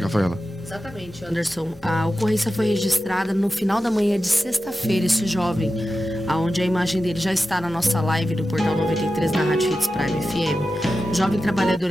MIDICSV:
0, 0, Header, 1, 5, 480
1, 0, Start_track
1, 0, Key_signature, 5, "minor"
1, 0, Tempo, 750000
1, 1651, Time_signature, 4, 2, 24, 8
1, 7533, End_track
2, 0, Start_track
2, 0, Title_t, "Clean electric guitar"
2, 0, Program_c, 0, 27
2, 5501, Note_on_c, 0, 68, 97
2, 5950, Note_off_c, 0, 68, 0
2, 5982, Note_on_c, 0, 66, 87
2, 6193, Note_off_c, 0, 66, 0
2, 6223, Note_on_c, 0, 68, 85
2, 6672, Note_off_c, 0, 68, 0
2, 6696, Note_on_c, 0, 71, 80
2, 7388, Note_off_c, 0, 71, 0
2, 7415, Note_on_c, 0, 70, 96
2, 7533, Note_off_c, 0, 70, 0
2, 7533, End_track
3, 0, Start_track
3, 0, Title_t, "Synth keys"
3, 0, Program_c, 1, 88
3, 0, Control_c, 1, 64, 127
3, 0, Note_on_c, 1, 46, 75
3, 0, Note_on_c, 1, 52, 64
3, 0, Note_on_c, 1, 68, 65
3, 0, Note_on_c, 1, 73, 76
3, 1138, Note_off_c, 1, 46, 0
3, 1145, Note_off_c, 1, 52, 0
3, 1152, Note_off_c, 1, 68, 0
3, 1170, Note_on_c, 1, 45, 70
3, 1176, Note_on_c, 1, 55, 58
3, 1179, Note_off_c, 1, 73, 0
3, 1180, Control_c, 1, 64, 0
3, 1183, Note_on_c, 1, 71, 62
3, 1191, Note_on_c, 1, 72, 70
3, 1279, Control_c, 1, 64, 127
3, 1638, Note_on_c, 1, 56, 73
3, 1650, Note_off_c, 1, 45, 0
3, 1653, Note_on_c, 1, 66, 64
3, 1654, Note_off_c, 1, 55, 0
3, 1657, Note_off_c, 1, 71, 0
3, 1660, Control_c, 1, 64, 0
3, 1661, Note_off_c, 1, 72, 0
3, 1666, Note_on_c, 1, 70, 68
3, 1679, Note_on_c, 1, 71, 79
3, 1779, Control_c, 1, 64, 127
3, 2599, Note_off_c, 1, 70, 0
3, 2606, Note_off_c, 1, 71, 0
3, 2618, Note_on_c, 1, 73, 51
3, 2623, Note_on_c, 1, 68, 42
3, 2751, Note_off_c, 1, 73, 0
3, 2754, Note_off_c, 1, 68, 0
3, 2763, Note_on_c, 1, 75, 71
3, 2767, Note_on_c, 1, 70, 59
3, 2987, Note_off_c, 1, 75, 0
3, 2989, Note_off_c, 1, 70, 0
3, 3004, Note_on_c, 1, 78, 58
3, 3007, Note_on_c, 1, 73, 52
3, 3059, Note_off_c, 1, 56, 0
3, 3066, Note_off_c, 1, 66, 0
3, 3086, Note_on_c, 1, 47, 67
3, 3094, Note_on_c, 1, 57, 64
3, 3100, Control_c, 1, 64, 0
3, 3100, Note_on_c, 1, 65, 60
3, 3108, Note_on_c, 1, 74, 76
3, 3214, Control_c, 1, 64, 127
3, 3227, Note_off_c, 1, 78, 0
3, 3229, Note_off_c, 1, 73, 0
3, 3557, Note_on_c, 1, 46, 71
3, 3569, Note_off_c, 1, 47, 0
3, 3570, Note_on_c, 1, 56, 64
3, 3573, Note_off_c, 1, 57, 0
3, 3575, Note_off_c, 1, 65, 0
3, 3579, Note_off_c, 1, 74, 0
3, 3580, Control_c, 1, 64, 0
3, 3585, Note_on_c, 1, 64, 66
3, 3599, Note_on_c, 1, 73, 82
3, 3684, Control_c, 1, 64, 127
3, 4979, Note_off_c, 1, 46, 0
3, 4985, Note_off_c, 1, 56, 0
3, 4993, Note_off_c, 1, 64, 0
3, 4999, Note_off_c, 1, 73, 0
3, 5011, Note_on_c, 1, 45, 63
3, 5018, Control_c, 1, 64, 0
3, 5018, Note_on_c, 1, 55, 59
3, 5024, Note_on_c, 1, 60, 62
3, 5030, Note_on_c, 1, 71, 78
3, 5115, Control_c, 1, 64, 127
3, 5490, Note_on_c, 1, 56, 78
3, 5491, Note_off_c, 1, 45, 0
3, 5495, Note_off_c, 1, 55, 0
3, 5498, Note_off_c, 1, 60, 0
3, 5498, Note_on_c, 1, 66, 69
3, 5500, Control_c, 1, 64, 0
3, 5501, Note_off_c, 1, 71, 0
3, 5506, Note_on_c, 1, 70, 71
3, 5512, Note_on_c, 1, 71, 80
3, 5607, Control_c, 1, 64, 127
3, 6151, Note_off_c, 1, 56, 0
3, 6155, Note_off_c, 1, 66, 0
3, 6159, Note_off_c, 1, 70, 0
3, 6162, Note_off_c, 1, 71, 0
3, 6932, Note_on_c, 1, 47, 73
3, 6937, Note_on_c, 1, 57, 65
3, 6940, Control_c, 1, 64, 0
3, 6944, Note_on_c, 1, 65, 67
3, 6952, Note_on_c, 1, 74, 81
3, 7052, Control_c, 1, 64, 127
3, 7108, Note_off_c, 1, 47, 0
3, 7111, Note_off_c, 1, 57, 0
3, 7114, Note_off_c, 1, 65, 0
3, 7118, Note_off_c, 1, 74, 0
3, 7170, Note_on_c, 1, 47, 67
3, 7178, Note_on_c, 1, 57, 62
3, 7185, Note_on_c, 1, 65, 63
3, 7191, Note_on_c, 1, 74, 73
3, 7348, Note_off_c, 1, 47, 0
3, 7351, Note_off_c, 1, 57, 0
3, 7355, Note_off_c, 1, 65, 0
3, 7358, Note_off_c, 1, 74, 0
3, 7411, Note_on_c, 1, 58, 78
3, 7418, Note_on_c, 1, 64, 67
3, 7420, Control_c, 1, 64, 0
3, 7425, Note_on_c, 1, 68, 71
3, 7431, Note_on_c, 1, 73, 82
3, 7520, Control_c, 1, 64, 127
3, 7533, Note_off_c, 1, 58, 0
3, 7533, Note_off_c, 1, 64, 0
3, 7533, Note_off_c, 1, 68, 0
3, 7533, Note_off_c, 1, 73, 0
3, 7533, End_track
4, 0, Start_track
4, 0, Title_t, "Tuba"
4, 0, Program_c, 2, 58
4, 5494, Note_on_c, 2, 32, 96
4, 5815, Note_off_c, 2, 32, 0
4, 5879, Note_on_c, 2, 30, 93
4, 5958, Note_off_c, 2, 30, 0
4, 6361, Note_on_c, 2, 34, 94
4, 6641, Note_off_c, 2, 34, 0
4, 6695, Note_on_c, 2, 32, 97
4, 6895, Note_off_c, 2, 32, 0
4, 6935, Note_on_c, 2, 35, 115
4, 7135, Note_off_c, 2, 35, 0
4, 7176, Note_on_c, 2, 31, 87
4, 7376, Note_off_c, 2, 31, 0
4, 7414, Note_on_c, 2, 34, 105
4, 7533, Note_off_c, 2, 34, 0
4, 7533, End_track
5, 0, Start_track
5, 0, Title_t, "Drums"
5, 5490, Note_on_c, 9, 42, 85
5, 5554, Note_off_c, 9, 42, 0
5, 5735, Note_on_c, 9, 42, 66
5, 5799, Note_off_c, 9, 42, 0
5, 5972, Note_on_c, 9, 42, 80
5, 5982, Note_on_c, 9, 38, 107
5, 6036, Note_off_c, 9, 42, 0
5, 6046, Note_off_c, 9, 38, 0
5, 6214, Note_on_c, 9, 42, 58
5, 6278, Note_off_c, 9, 42, 0
5, 6451, Note_on_c, 9, 42, 71
5, 6515, Note_off_c, 9, 42, 0
5, 6595, Note_on_c, 9, 42, 54
5, 6659, Note_off_c, 9, 42, 0
5, 6695, Note_on_c, 9, 42, 79
5, 6759, Note_off_c, 9, 42, 0
5, 6927, Note_on_c, 9, 42, 82
5, 6940, Note_on_c, 9, 38, 122
5, 6991, Note_off_c, 9, 42, 0
5, 7004, Note_off_c, 9, 38, 0
5, 7168, Note_on_c, 9, 42, 67
5, 7232, Note_off_c, 9, 42, 0
5, 7409, Note_on_c, 9, 42, 87
5, 7473, Note_off_c, 9, 42, 0
5, 7533, End_track
0, 0, End_of_file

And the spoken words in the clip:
Rafaela? Exatamente, Anderson. A ocorrência foi registrada no final da manhã de sexta-feira, esse jovem, aonde a imagem dele já está na nossa live do Portal 93 da Rádio Hits Prime FM. O jovem trabalhador